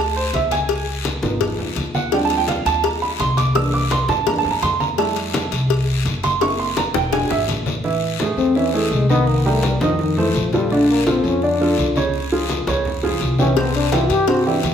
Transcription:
Already playing: D2
0.00 A5
0.16 C5, high conga
0.33 C#2 E5, cowbell, high conga, short guiro
0.51 G#5, cowbell, high conga, short guiro
0.69 cowbell, high conga, long guiro
0.87 high conga
1.05 cowbell, high conga, short guiro
1.22 G#1 F3 B3 D#4, high conga, short guiro
1.41 cowbell, high conga, low conga, long guiro
1.58 C#2, high conga, low conga
1.76 D#2, cowbell, high conga, short guiro
1.94 F#5, high conga, short guiro
2.12 F3 G3 C4 D4 G5, cowbell, high conga, long guiro
2.25 A5
2.30 cowbell, high conga
2.37 G5
2.48 F5, cowbell, high conga, short guiro
2.65 D#2 A5, cowbell, high conga, short guiro
2.84 A#5, cowbell, high conga, long guiro
3.02 B5, high conga
3.19 C2 C6, cowbell, high conga, short guiro
3.37 D6, cowbell, high conga, short guiro
3.55 E3 A#3 D4 E6, cowbell, long guiro
3.74 D6
3.91 C6, cowbell, high conga, short guiro
4.08 G2 A5, high conga, short guiro
4.26 E3 A#3 D4 A#5, cowbell, high conga, low conga, long guiro
4.39 A5
4.44 G2, high conga, low conga
4.51 A#5
4.62 F2 C6, cowbell, high conga, short guiro
4.80 A#5, high conga, short guiro
4.98 G3 A3 E4 A5, cowbell, high conga, long guiro
5.16 cowbell, high conga
5.34 cowbell, high conga, short guiro
5.51 C2, cowbell, high conga, short guiro
5.70 cowbell, long guiro
5.88 high conga
6.05 F#1, cowbell, high conga, short guiro
6.23 C6, cowbell, high conga, short guiro
6.41 A#3 C4 E4 C#6, cowbell, high conga, long guiro
6.59 C6, high conga
6.77 A#5, cowbell, high conga, short guiro
6.94 E1 G5, high bongo, high conga, short guiro
7.12 G#3 D4 F#4 G#5, cowbell, high bongo, high conga, low conga, long guiro
7.30 G#1 E5, low bongo, high conga, low conga
7.47 A1, cowbell, high conga, short guiro
7.66 low bongo, high conga, short guiro
7.84 E3 E4 E5, high conga, long guiro
8.02 high conga
8.20 A3 G#4 A4, high conga, short guiro
8.36 E2 C4, high conga, short guiro
8.55 E3 C#4 E4 E5, high conga, long guiro
8.74 E3 A3 G#4 A4, high conga
8.91 C2 G#3, high conga, short guiro
9.09 D#3 B3 D#4 D#5, high conga, short guiro
9.27 A#3, high conga, long guiro
9.46 G3 A3 G4 A#4
9.63 G3, high conga, short guiro
9.80 F2 D#3 F3 D#4 D#5, high conga, short guiro
9.99 D#3, high conga, low conga, long guiro
10.17 E3 A3 A4 C5, high conga, low conga
10.34 A#1 F3, high conga, short guiro
10.53 F3 G3 F4 A4, high conga, short guiro
10.70 D3 A3 D4 D5, high conga, long guiro
10.89 A#3, high conga
11.06 F3 C4 F4 A4, high conga, short guiro
11.24 F2 C#4, high conga, short guiro
11.42 D3 D4 D5, high conga, long guiro
11.60 F3 F4 A4, high conga
11.77 C#2, high conga, short guiro
11.96 C#3 C#4 C#5, high conga, short guiro
12.14 high conga, long guiro
12.32 F3 F4 G#4, high conga
12.49 high conga, short guiro
12.67 C#2 C#3 C#4 C#5, high conga, short guiro
12.85 high conga, low conga, long guiro
13.03 F3 F4 G#4, high conga, low conga
13.21 C2, high conga, short guiro
13.39 E3 C#4 E4 G4, high conga, short guiro
13.56 C3 B3 C4 C5, cowbell, long guiro
13.74 D4, cowbell, high conga
13.92 E3 E4 F4 G4, cowbell, high conga, short guiro
14.10 G2 G4, cowbell, high conga, short guiro
14.27 C3 C4 F#4 C5, cowbell, high conga, long guiro
14.46 E3 D4 E4 G4, high conga
14.63 E2 B3, cowbell, high conga, short guiro

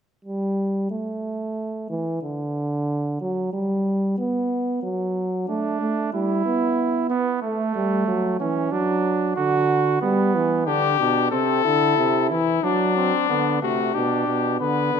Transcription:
0.25 G3
0.91 A3
1.90 E3
2.22 D3
3.21 F#3
3.53 G3
4.18 B3
4.83 F#3
5.47 A3 D4
5.81 A3
6.13 G3 E4
6.46 B3
7.10 B3
7.42 A3
7.75 G3
8.08 F#3
8.40 E3 C#4
8.72 F#3 D4
9.36 D3 F#4
10.01 G3 B3
10.35 E3
10.67 D3 D4 G4
10.99 B2 D4
11.31 C3 C4 A4
11.64 D3 E4
11.98 C3
12.30 E3 E4
12.63 F#3 D4
12.96 C4
13.29 D3 B3
13.62 C3 A3 F#4
13.94 B2 D4 G4
14.27 B2
14.60 D3 B3 B4
14.93 D3

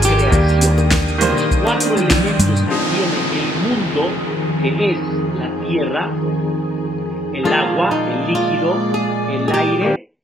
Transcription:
Already playing: G#1 F3 G#3 A#3 D4 A#4 C5 G#5 D6
0.02 G4, open hi-hat, shaker
0.19 shaker
0.30 D#2 D#3 G3 A#3 D4 G5 D#6, kick, shaker
0.34 G4
0.48 shaker
0.61 open hi-hat, shaker
0.78 high bongo, shaker
0.91 kick, snare, shaker
1.08 shaker
1.18 D#3 G3 A#3 D4, mid tom, open hi-hat, shaker
1.23 C5
1.37 high bongo, shaker
1.51 kick, shaker
1.67 high bongo, shaker
1.80 open hi-hat, shaker
1.97 mid tom, shaker
2.10 kick, snare, shaker
2.27 shaker
2.39 G2, mid tom, open hi-hat, shaker
2.56 shaker
2.67 F2 D#3 F3 G#3 C4 D#4 G#4, downlifter
2.71 G#4
7.43 A#2 F3 G#3 A#3 F4 D5
7.48 G#4
7.91 D#4
8.35 F4
8.94 G#4
9.48 G#4
9.54 G4
9.81 D#2 D#3 G3 A#3 D4 G4
9.86 G4

